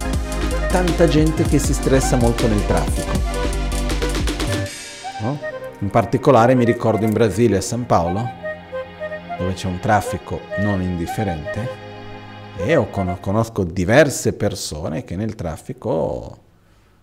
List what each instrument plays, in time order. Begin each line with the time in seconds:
Already playing: string section G#3 C4 F4
0.01 808-style bass G#1, supersaw synth C4 D#4 F4 G#4 G#5, closed hi-hat
0.13 supersaw synth C4 D#4 F4 G#4 D#5, kick, closed hi-hat, ride
0.32 closed hi-hat
0.42 808-style bass G#1, supersaw synth C4 D#4 F4 G#4 D#5, snare
0.51 808-style bass G#1, supersaw synth C4 D#4 F4 G#4 F5, flute C5, closed hi-hat
0.61 flute D#5
0.70 808-style bass G#1, supersaw synth C4 D#4 F4 G#4 D#5, closed hi-hat
0.73 closed hi-hat
0.76 closed hi-hat
0.88 808-style bass G#1, supersaw synth C4 D#4 F4 G#4 C5, flute F5, snare, closed hi-hat
0.99 808-style bass G#1, supersaw synth C4 D#4 F4 G#4 D#5, flute F5
1.08 closed hi-hat
1.18 808-style bass G#1, supersaw synth C4 D#4 F4 G#4 C5, kick
1.26 closed hi-hat
1.37 808-style bass G#2, supersaw synth C4 D#4 F4 G#4 C5
1.45 808-style bass G#2, supersaw synth C4 D#4 F4 G#4 F5, kick, closed hi-hat, open hi-hat
1.52 supersaw synth D#4 F4 G#4 G#5, closed hi-hat
1.56 808-style bass G#1, supersaw synth C4
1.64 string section G3 D4 B4, supersaw synth B3 D4 F4 G4 D5, kick, closed hi-hat, ride
1.83 closed hi-hat
1.93 808-style bass G1, supersaw synth B3 D4 F4 G4 D5
2.02 808-style bass G1, supersaw synth B3 D4 F4 G4 F5, flute G5, closed hi-hat
2.12 flute G5
2.21 808-style bass G1, supersaw synth B3 D4 F4 G4 D5, flute G5, kick, closed hi-hat
2.24 closed hi-hat
2.27 closed hi-hat
2.39 808-style bass G1, supersaw synth B3 D4 F4 G4 B4, flute D5, snare, closed hi-hat
2.50 808-style bass G1, supersaw synth B3 D4 F4 G4 D5
2.58 closed hi-hat
2.69 808-style bass G1, supersaw synth B3 D4 F4 G4 B4, flute B4
2.77 closed hi-hat
2.88 808-style bass G1, supersaw synth B3 D4 F4 G4 B4, kick
2.96 808-style bass G1, supersaw synth B3 D4 F4 G4 F5, flute D5, closed hi-hat, open hi-hat
3.02 closed hi-hat
3.06 808-style bass G1, supersaw synth B3 D4 F4 G4 G5, flute D5
3.15 808-style bass G1, supersaw synth B3 D4 F4 G4 D5, kick, closed hi-hat, ride
3.25 flute F5
3.34 flute B4, closed hi-hat
3.44 808-style bass G1, supersaw synth B3 D4 F4 G4 D5, snare
3.53 808-style bass G1, supersaw synth B3 D4 F4 G4 F5, closed hi-hat
3.72 808-style bass G1, supersaw synth B3 D4 F4 G4 D5, closed hi-hat
3.75 closed hi-hat
3.78 closed hi-hat
3.90 808-style bass G1, supersaw synth B3 D4 F4 G4 B4, snare, closed hi-hat
4.01 808-style bass G1, supersaw synth B3 D4 F4 G4 D5, flute B4, snare
4.09 closed hi-hat
4.16 808-style bass G1, kick, snare
4.20 supersaw synth B3 D4 F4 G4 B4
4.28 snare, closed hi-hat
4.38 808-style bass G1, supersaw synth B3 D4 F4 G4 B4, snare
4.47 808-style bass G2, supersaw synth B3 D4 F4 G4 F5, flute D5, closed hi-hat, open hi-hat
4.53 808-style bass G2, supersaw synth B3 F4 G5, snare, closed hi-hat
4.57 supersaw synth D4 G4
4.66 string section C3 G3 D#4 A#4, crash
5.04 flute G5
5.14 flute G5
5.22 flute G5
5.41 flute D#5
5.52 flute C5
5.60 flute C5
6.54 flute C5
6.65 flute D#5
6.92 flute F5
7.02 flute F5
7.68 string section F2 F3 D#4 G#4
8.05 flute G5
8.15 flute G5
8.24 flute G5
8.43 flute D#5
8.72 flute C5
9.00 flute D#5
9.10 flute D#5
9.29 flute F5
9.38 flute C5
10.05 flute C5
10.50 flute D#5
10.70 string section G#2 F3 C4
11.07 flute G5
11.18 flute G5
11.27 flute G5
11.45 flute D#5
11.56 flute C5
11.64 flute C5
12.58 flute C5
12.68 flute D#5
12.96 flute F5
13.06 flute F5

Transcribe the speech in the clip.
tanta gente che si stressa molto nel traffico. No? In particolare mi ricordo in Brasile, a San Paolo, dove c'è un traffico non indifferente, e con- conosco diverse persone che nel traffico